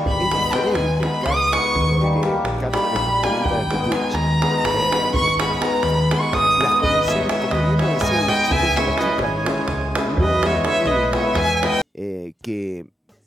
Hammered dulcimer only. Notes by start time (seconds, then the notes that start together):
Already playing: G3
0.32 G#3 B3 D#4 G#4
0.54 G#3 B3 D#4 G#4
1.03 G#3 B3 D#4 G#4
1.52 G#3 B3 D#4 G#4
2.01 G3 A#3 D#4 G4
2.23 G3 A#3 D#4 G4
2.73 G3 A#3 D#4 G4
3.23 G3 A#3 D#4 G4
3.72 G#3 B3 D#4 G#4
3.92 G#3 B3 D#4 G#4
4.41 G#3 B3 D#4 G#4
4.90 G#3 B3 D#4 G#4
5.39 G#3 B3 D#4 G#4
5.61 G#3 B3 D#4 G#4
6.11 G#3 B3 D#4 G#4
6.61 G#3 B3 D#4 G#4
7.09 G#3 B3 D#4 G#4
7.30 G#3 B3 D#4 G#4
7.80 G#3 B3 D#4 G#4
8.30 G#3 B3 D#4 G#4
8.76 G#3 C#4 E4 G#4
8.99 G#3 C#4 E4 G#4
9.46 G#3 C#4 E4 G#4
9.96 G#3 C#4 E4 G#4
10.44 G#3 B3 E4 G#4
10.66 G#3 B3 E4 G#4
11.13 G#3 B3 E4 G#4
11.62 G#3 B3 E4 G#4